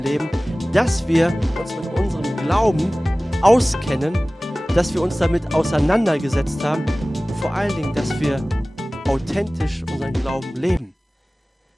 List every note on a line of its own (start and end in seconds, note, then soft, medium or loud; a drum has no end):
0.00 8.47 G3 medium
0.00 3.83 E4 medium
0.00 6.02 A4 medium
0.00 8.47 C5 medium
0.05 0.16 C3 medium
0.05 0.16 G3 medium
0.05 0.16 A3 medium
0.05 0.16 B3 medium
0.05 0.16 G4 medium
0.05 0.13 A4 medium
0.05 open hi-hat loud
0.05 cabasa medium
0.05 shaker medium
0.20 0.30 E4 medium
0.20 cross-stick medium
0.20 closed hi-hat soft
0.20 cabasa medium
0.20 shaker soft
0.33 0.40 A4 medium
0.33 kick loud
0.33 snare loud
0.33 closed hi-hat medium
0.33 cabasa soft
0.33 shaker soft
0.46 0.56 A1 loud
0.46 0.63 C3 medium
0.46 0.63 G3 medium
0.46 0.63 A3 medium
0.46 0.63 B3 medium
0.46 0.63 E4 medium
0.46 closed hi-hat soft
0.46 high conga loud
0.60 1.22 E2 medium
0.60 open hi-hat loud
0.60 cabasa medium
0.60 shaker medium
0.74 closed hi-hat soft
0.74 low conga medium
0.74 cabasa medium
0.74 shaker soft
0.87 0.94 G4 medium
0.87 kick loud
0.87 closed hi-hat medium
0.87 cabasa soft
0.87 shaker soft
1.02 closed hi-hat soft
1.14 1.93 C3 medium
1.14 1.93 G3 medium
1.14 1.93 A3 medium
1.14 1.94 E4 medium
1.14 1.22 A4 medium
1.14 open hi-hat loud
1.14 high conga medium
1.14 cabasa medium
1.14 shaker medium
1.28 1.38 A1 medium
1.28 1.35 A4 medium
1.28 closed hi-hat soft
1.28 low conga medium
1.28 cabasa medium
1.28 shaker soft
1.42 kick loud
1.42 snare loud
1.42 closed hi-hat medium
1.42 cabasa soft
1.42 shaker soft
1.56 1.63 C5 loud
1.56 cross-stick medium
1.56 closed hi-hat soft
1.70 1.76 A4 medium
1.70 open hi-hat loud
1.70 cabasa loud
1.70 shaker medium
1.82 closed hi-hat soft
1.82 high conga medium
1.82 cabasa medium
1.82 shaker soft
1.96 2.20 C3 medium
1.96 2.20 G3 medium
1.96 2.21 A3 medium
1.96 2.21 B3 medium
1.96 2.21 E4 loud
1.96 2.04 A4 medium
1.96 muted fingered electric bass stroke soft
1.96 kick loud
1.96 closed hi-hat medium
1.96 cabasa soft
1.96 shaker soft
2.10 2.20 A1 loud
2.10 closed hi-hat soft
2.23 2.61 C3 loud
2.23 2.61 G3 medium
2.23 2.61 A3 medium
2.23 2.62 D4 loud
2.23 2.31 A4 medium
2.23 open hi-hat loud
2.23 cabasa medium
2.23 shaker medium
2.37 2.48 E4 medium
2.37 cross-stick medium
2.37 closed hi-hat soft
2.37 cabasa soft
2.37 shaker soft
2.51 2.58 A4 medium
2.51 kick loud
2.51 snare loud
2.51 closed hi-hat medium
2.51 cabasa soft
2.51 shaker soft
2.64 2.74 A1 loud
2.64 2.81 C3 medium
2.64 2.81 G3 medium
2.64 2.81 A3 medium
2.64 2.81 B3 medium
2.64 2.81 F#4 medium
2.64 closed hi-hat soft
2.64 high conga medium
2.77 3.40 E2 medium
2.77 open hi-hat loud
2.77 cabasa medium
2.77 shaker medium
2.92 closed hi-hat soft
2.92 low conga medium
2.92 cabasa soft
2.92 shaker soft
3.05 3.13 G4 medium
3.05 kick loud
3.05 closed hi-hat medium
3.05 cabasa soft
3.05 shaker soft
3.19 snare soft
3.19 closed hi-hat soft
3.32 3.40 A4 medium
3.32 kick medium
3.32 open hi-hat loud
3.32 high conga medium
3.32 cabasa loud
3.32 shaker medium
3.46 3.75 A1 medium
3.46 3.53 A4 medium
3.46 closed hi-hat soft
3.46 low conga medium
3.46 cabasa medium
3.46 shaker soft
3.60 kick loud
3.60 snare loud
3.60 closed hi-hat medium
3.60 cabasa soft
3.60 shaker soft
3.73 3.83 G1 medium
3.73 3.81 C5 loud
3.73 cross-stick medium
3.73 closed hi-hat soft
3.87 3.97 D2 medium
3.87 8.47 D4 medium
3.87 3.95 D5 medium
3.87 open hi-hat loud
3.87 low conga medium
3.87 cabasa medium
3.87 shaker medium
4.01 closed hi-hat soft
4.01 high conga medium
4.01 cabasa soft
4.01 shaker soft
4.14 4.24 D2 loud
4.14 4.25 D3 medium
4.14 4.25 G3 medium
4.14 4.25 A3 medium
4.14 4.25 C4 medium
4.14 4.25 E4 loud
4.14 4.22 D5 medium
4.14 kick loud
4.14 closed hi-hat medium
4.14 cabasa soft
4.14 shaker soft
4.29 closed hi-hat soft
4.42 4.52 D3 medium
4.42 4.52 G3 medium
4.42 4.52 A3 medium
4.42 4.52 C4 medium
4.42 4.53 G4 medium
4.42 4.49 D5 medium
4.42 open hi-hat loud
4.42 cabasa loud
4.42 shaker medium
4.56 4.66 A4 medium
4.56 cross-stick medium
4.56 closed hi-hat soft
4.56 cabasa medium
4.56 shaker soft
4.69 4.76 D5 medium
4.69 kick loud
4.69 snare loud
4.69 closed hi-hat medium
4.69 cabasa soft
4.69 shaker soft
4.82 4.92 D2 loud
4.82 4.99 D3 medium
4.82 4.99 G3 medium
4.82 4.99 A3 medium
4.82 4.99 C4 medium
4.82 4.99 E4 medium
4.82 closed hi-hat soft
4.82 high conga medium
4.96 5.58 A1 loud
4.96 open hi-hat loud
4.96 cabasa medium
4.96 shaker medium
5.10 closed hi-hat soft
5.10 low conga medium
5.10 cabasa medium
5.10 shaker soft
5.23 5.31 C5 medium
5.23 kick loud
5.23 closed hi-hat medium
5.23 cabasa soft
5.23 shaker soft
5.38 closed hi-hat soft
5.50 6.29 D3 medium
5.50 6.30 G3 medium
5.50 6.30 A3 medium
5.50 6.30 C4 medium
5.50 6.30 E4 medium
5.50 5.58 D5 medium
5.50 open hi-hat loud
5.50 high conga medium
5.50 cabasa loud
5.50 shaker medium
5.64 5.74 D2 medium
5.64 5.72 D5 medium
5.64 closed hi-hat soft
5.64 low conga medium
5.64 cabasa medium
5.64 shaker soft
5.78 kick loud
5.78 snare loud
5.78 closed hi-hat medium
5.78 cabasa soft
5.78 shaker soft
5.92 5.99 F#5 loud
5.92 cross-stick medium
5.92 closed hi-hat soft
6.06 8.49 A4 medium
6.06 6.13 D5 medium
6.06 open hi-hat loud
6.06 cabasa loud
6.06 shaker medium
6.19 closed hi-hat soft
6.19 high conga medium
6.19 cabasa medium
6.19 shaker soft
6.32 6.57 D3 medium
6.32 6.57 G3 medium
6.32 6.57 A3 medium
6.32 6.57 C4 medium
6.32 6.57 E4 loud
6.32 6.40 D5 medium
6.32 muted fingered electric bass stroke soft
6.32 kick loud
6.32 closed hi-hat medium
6.32 cabasa soft
6.32 shaker soft
6.47 6.56 D2 loud
6.47 closed hi-hat soft
6.59 6.98 D3 loud
6.59 6.98 G3 loud
6.59 6.98 A3 medium
6.59 6.98 C4 medium
6.59 6.98 D4 loud
6.59 6.67 D5 medium
6.59 open hi-hat loud
6.59 cabasa medium
6.59 shaker medium
6.74 6.84 A4 medium
6.74 cross-stick medium
6.74 closed hi-hat soft
6.74 cabasa medium
6.74 shaker soft
6.87 6.94 D5 medium
6.87 kick loud
6.87 snare loud
6.87 closed hi-hat medium
6.87 cabasa soft
6.87 shaker soft
7.01 7.11 D2 loud
7.01 7.17 D3 medium
7.01 7.17 G3 medium
7.01 7.17 A3 medium
7.01 7.17 C4 medium
7.01 7.18 F#4 medium
7.01 closed hi-hat soft
7.01 high conga medium
7.15 7.76 A1 medium
7.15 open hi-hat loud
7.15 cabasa medium
7.15 shaker medium
7.29 closed hi-hat soft
7.29 low conga medium
7.29 cabasa medium
7.29 shaker soft
7.42 7.49 C5 medium
7.42 closed hi-hat medium
7.42 cabasa soft
7.42 shaker soft
7.56 snare soft
7.56 closed hi-hat soft
7.69 7.76 D5 medium
7.69 open hi-hat loud
7.69 high conga medium
7.69 cabasa loud
7.69 shaker medium
7.83 8.17 A1 medium
7.83 7.90 D5 medium
7.83 closed hi-hat soft
7.83 low conga medium
7.83 cabasa medium
7.83 shaker soft
7.96 8.47 D3 medium
7.96 8.48 G3 medium
7.96 8.48 A3 medium
7.96 8.48 C4 medium
7.96 8.48 F#4 loud
7.96 snare loud
7.96 closed hi-hat medium
7.96 cabasa soft
7.96 shaker soft
8.10 8.17 F#5 loud
8.10 cross-stick medium
8.10 closed hi-hat soft
8.23 8.33 D2 loud
8.23 8.31 D5 medium
8.23 open hi-hat loud
8.23 low conga loud
8.23 cabasa loud
8.23 shaker medium
8.37 8.47 A1 loud
8.37 closed hi-hat soft
8.37 high conga medium
8.37 cabasa soft
8.37 shaker soft
8.51 8.61 A1 medium
8.51 8.61 C3 medium
8.51 8.61 G3 medium
8.51 8.61 A3 medium
8.51 8.61 B3 medium
8.51 8.62 E4 loud
8.51 8.58 A4 medium
8.51 kick loud
8.51 closed hi-hat medium
8.51 cabasa soft
8.65 closed hi-hat soft
8.78 8.88 C3 medium
8.78 8.89 G3 medium
8.78 8.89 A3 medium
8.78 8.89 B3 medium
8.78 8.89 G4 medium
8.78 8.85 A4 medium
8.78 open hi-hat loud
8.78 high conga medium
8.78 cabasa medium
8.92 9.02 E4 medium
8.92 closed hi-hat soft
8.92 low conga medium
8.92 cabasa medium
9.05 9.13 A4 medium
9.05 kick loud
9.05 snare loud
9.05 closed hi-hat medium
9.05 cabasa soft
9.19 9.29 A1 loud
9.19 9.35 C3 medium
9.19 9.35 G3 medium
9.19 9.36 A3 medium
9.19 9.36 B3 medium
9.19 9.36 E4 medium
9.19 closed hi-hat soft
9.33 9.95 E2 medium
9.33 open hi-hat loud
9.33 cabasa medium
9.46 closed hi-hat soft
9.46 high conga medium
9.46 cabasa medium
9.60 9.67 G4 medium
9.60 kick loud
9.60 closed hi-hat medium
9.60 cabasa soft
9.75 closed hi-hat soft
9.86 10.66 C3 medium
9.86 10.66 G3 medium
9.86 10.66 A3 medium
9.86 10.67 E4 medium
9.86 9.94 A4 medium
9.86 open hi-hat loud
9.86 cabasa loud
10.01 10.11 A1 medium
10.01 10.08 A4 medium
10.01 closed hi-hat soft
10.01 cabasa medium
10.14 kick loud
10.14 snare loud
10.14 closed hi-hat medium
10.14 cabasa soft
10.28 10.35 C5 medium
10.28 closed hi-hat soft
10.28 high conga medium
10.28 low conga medium
10.42 10.49 A4 medium
10.42 open hi-hat loud
10.42 cabasa medium
10.56 closed hi-hat soft
10.56 cabasa soft
10.69 10.77 C3 medium
10.69 10.77 G3 medium
10.69 10.77 A3 medium
10.69 10.77 B3 medium
10.69 10.77 E4 loud
10.69 10.76 A4 medium
10.69 muted fingered electric bass stroke soft
10.69 kick loud
10.69 closed hi-hat medium
10.69 cabasa soft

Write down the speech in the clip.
Leben, dass wir uns mit unserem Glauben auskennen, dass wir uns damit auseinandergesetzt haben und vor allen Dingen, dass wir authentisch unseren Glauben leben.